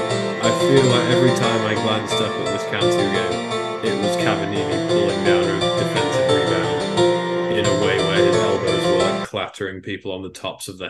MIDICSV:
0, 0, Header, 1, 2, 480
1, 0, Start_track
1, 0, Key_signature, -1, "minor"
1, 0, Tempo, 678733
1, 50, Time_signature, 4, 2, 24, 8
1, 1489, Tempo, 696864
1, 3889, Tempo, 681044
1, 6467, End_track
2, 0, Start_track
2, 0, Title_t, "Harpsichord"
2, 0, Program_c, 0, 6
2, 69, Note_on_c, 0, 55, 87
2, 74, Note_on_c, 0, 76, 90
2, 211, Note_off_c, 0, 55, 0
2, 215, Note_off_c, 0, 76, 0
2, 307, Note_on_c, 0, 72, 94
2, 310, Note_on_c, 0, 52, 83
2, 415, Note_off_c, 0, 52, 0
2, 423, Note_on_c, 0, 53, 77
2, 449, Note_off_c, 0, 72, 0
2, 531, Note_off_c, 0, 53, 0
2, 542, Note_on_c, 0, 70, 79
2, 544, Note_on_c, 0, 55, 75
2, 583, Note_off_c, 0, 70, 0
2, 592, Note_on_c, 0, 72, 74
2, 633, Note_off_c, 0, 72, 0
2, 634, Note_on_c, 0, 70, 83
2, 652, Note_off_c, 0, 55, 0
2, 666, Note_on_c, 0, 52, 78
2, 772, Note_off_c, 0, 52, 0
2, 786, Note_on_c, 0, 53, 81
2, 893, Note_off_c, 0, 53, 0
2, 900, Note_on_c, 0, 55, 79
2, 999, Note_off_c, 0, 70, 0
2, 1010, Note_off_c, 0, 55, 0
2, 1011, Note_on_c, 0, 73, 88
2, 1015, Note_on_c, 0, 57, 71
2, 1161, Note_off_c, 0, 57, 0
2, 1247, Note_on_c, 0, 58, 78
2, 1397, Note_off_c, 0, 58, 0
2, 1477, Note_off_c, 0, 73, 0
2, 1490, Note_on_c, 0, 74, 83
2, 1492, Note_on_c, 0, 57, 71
2, 1637, Note_off_c, 0, 74, 0
2, 1734, Note_on_c, 0, 76, 76
2, 1881, Note_off_c, 0, 76, 0
2, 1954, Note_off_c, 0, 57, 0
2, 1976, Note_on_c, 0, 53, 65
2, 1976, Note_on_c, 0, 74, 63
2, 2089, Note_off_c, 0, 53, 0
2, 2094, Note_on_c, 0, 55, 71
2, 2205, Note_on_c, 0, 57, 73
2, 2208, Note_off_c, 0, 55, 0
2, 2323, Note_on_c, 0, 58, 65
2, 2324, Note_off_c, 0, 57, 0
2, 2443, Note_off_c, 0, 58, 0
2, 2456, Note_on_c, 0, 57, 73
2, 2603, Note_off_c, 0, 57, 0
2, 2695, Note_on_c, 0, 55, 67
2, 2809, Note_off_c, 0, 55, 0
2, 2814, Note_on_c, 0, 53, 65
2, 2928, Note_off_c, 0, 53, 0
2, 2932, Note_on_c, 0, 52, 80
2, 3080, Note_off_c, 0, 52, 0
2, 3177, Note_on_c, 0, 50, 68
2, 3287, Note_on_c, 0, 52, 57
2, 3289, Note_off_c, 0, 50, 0
2, 3405, Note_off_c, 0, 52, 0
2, 3410, Note_on_c, 0, 53, 70
2, 3527, Note_off_c, 0, 53, 0
2, 3543, Note_on_c, 0, 55, 81
2, 3627, Note_off_c, 0, 74, 0
2, 3654, Note_off_c, 0, 55, 0
2, 3658, Note_on_c, 0, 53, 72
2, 3771, Note_off_c, 0, 53, 0
2, 3779, Note_on_c, 0, 52, 67
2, 3891, Note_off_c, 0, 52, 0
2, 3904, Note_on_c, 0, 74, 89
2, 3905, Note_on_c, 0, 53, 64
2, 4015, Note_off_c, 0, 53, 0
2, 4019, Note_on_c, 0, 52, 80
2, 4050, Note_off_c, 0, 74, 0
2, 4132, Note_off_c, 0, 52, 0
2, 4148, Note_on_c, 0, 50, 75
2, 4152, Note_on_c, 0, 70, 96
2, 4257, Note_off_c, 0, 50, 0
2, 4269, Note_on_c, 0, 48, 74
2, 4295, Note_off_c, 0, 70, 0
2, 4378, Note_off_c, 0, 48, 0
2, 4381, Note_on_c, 0, 69, 90
2, 4383, Note_on_c, 0, 50, 72
2, 4495, Note_off_c, 0, 50, 0
2, 4508, Note_on_c, 0, 52, 78
2, 4617, Note_off_c, 0, 52, 0
2, 4627, Note_on_c, 0, 50, 68
2, 4737, Note_off_c, 0, 50, 0
2, 4743, Note_on_c, 0, 55, 75
2, 4843, Note_off_c, 0, 69, 0
2, 4855, Note_off_c, 0, 55, 0
2, 4863, Note_on_c, 0, 53, 80
2, 4863, Note_on_c, 0, 70, 99
2, 5322, Note_off_c, 0, 53, 0
2, 5322, Note_off_c, 0, 70, 0
2, 5338, Note_on_c, 0, 52, 76
2, 5338, Note_on_c, 0, 72, 93
2, 5451, Note_off_c, 0, 52, 0
2, 5460, Note_on_c, 0, 50, 77
2, 5484, Note_off_c, 0, 72, 0
2, 5572, Note_off_c, 0, 50, 0
2, 5577, Note_on_c, 0, 52, 73
2, 5580, Note_on_c, 0, 74, 84
2, 5691, Note_off_c, 0, 52, 0
2, 5700, Note_on_c, 0, 53, 75
2, 5726, Note_off_c, 0, 74, 0
2, 5812, Note_off_c, 0, 53, 0
2, 5820, Note_on_c, 0, 73, 96
2, 5821, Note_on_c, 0, 57, 87
2, 5965, Note_off_c, 0, 73, 0
2, 5966, Note_off_c, 0, 57, 0
2, 6062, Note_on_c, 0, 52, 89
2, 6065, Note_on_c, 0, 74, 95
2, 6172, Note_off_c, 0, 52, 0
2, 6178, Note_on_c, 0, 53, 77
2, 6209, Note_off_c, 0, 74, 0
2, 6290, Note_off_c, 0, 53, 0
2, 6291, Note_on_c, 0, 55, 84
2, 6292, Note_on_c, 0, 76, 102
2, 6439, Note_off_c, 0, 55, 0
2, 6440, Note_off_c, 0, 76, 0
2, 6467, End_track
0, 0, End_of_file